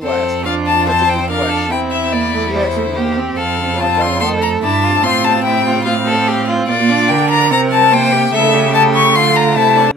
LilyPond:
<<
  \new Staff \with { instrumentName = "Violin" } { \time 4/4 \key f \major \tempo 4 = 145 c''4 f''8 a''8 a''8 g''8 f''4 | g''8 e''8 d''4 c''4. r8 | f''4 a''8 c'''8 c'''8 bes''8 a''4 | c'''8 a''8 g''4 f''4. r8 |
d''4 g''8 bes''8 bes''8 a''8 g''4 | e''4 a''8 cis'''8 c'''8 bes''8 a''4 | }
  \new Staff \with { instrumentName = "Violin" } { \time 4/4 \key f \major a'4 f'4 c''4 bes'8 a'8 | e'2. g'4 | a'4 f'4 a'4 e'8 f'8 | f'4 e'8 f'8 f'8 a'8 g'8 f'8 |
f'4 bes'2 c''8 g'8 | a'8 g'4. f'4 e'8 d'8 | }
  \new Staff \with { instrumentName = "Viola" } { \time 4/4 \key f \major c'4 d'4 c'4 d'4 | c'4 bes8 a8 g8 a8 bes8 c'8~ | c'4 c'4 a4 d'4 | c'2 c'2 |
bes8 d'4. c'4 bes4 | a4 a2. | }
  \new Staff \with { instrumentName = "Cello" } { \clef bass \time 4/4 \key f \major f,1 | e,1 | f,2. g,4 | a,1 |
bes,4 d4 c2 | cis2 d4 c4 | }
>>